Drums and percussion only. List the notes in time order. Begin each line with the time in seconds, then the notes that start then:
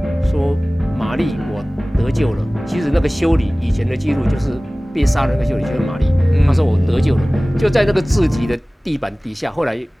0.03 snare, closed hi-hat
0.23 kick
0.40 closed hi-hat
0.63 closed hi-hat
0.80 closed hi-hat
1.01 snare
1.18 snare, closed hi-hat
1.39 snare
1.56 closed hi-hat
1.78 snare
1.95 kick, closed hi-hat
2.17 snare
2.33 closed hi-hat
2.55 snare
2.71 snare, closed hi-hat
2.93 kick
3.10 closed hi-hat
3.32 kick
3.49 closed hi-hat
3.87 closed hi-hat
4.09 snare
4.26 snare, closed hi-hat
4.64 closed hi-hat
5.02 kick, closed hi-hat
5.24 snare
5.41 closed hi-hat
5.62 snare
5.79 snare, closed hi-hat
6.02 kick
6.18 snare, closed hi-hat
6.40 kick
6.56 closed hi-hat
6.79 closed hi-hat
6.96 closed hi-hat
7.17 snare
7.33 snare, closed hi-hat
7.55 snare
7.71 closed hi-hat
7.93 snare
8.11 kick, closed hi-hat
8.32 snare
8.49 closed hi-hat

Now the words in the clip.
说玛丽我得救了。其实那个修女以前的记录就是被杀的那个修女就是玛丽，她说我得救了，就在那个字体的地板底下，后来